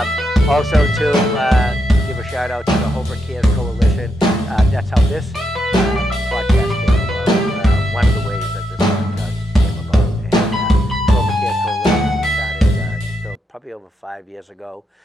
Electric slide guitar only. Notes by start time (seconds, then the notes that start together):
0.00 E5
0.18 B4
0.39 A4
0.59 D5
0.78 E5
0.97 B4
1.14 A4
1.35 D5
1.54 E5
5.35 E5
5.55 B4
5.74 G4
5.96 D5
6.12 E5
6.31 B4
6.52 G4
6.70 D5
6.90 E5
7.09 B4
7.29 G4
7.47 D5
7.67 E5
10.53 B5
10.91 B5
11.10 A5
11.30 G#5
11.50 A5
11.68 G#5
11.87 F#5
12.24 E5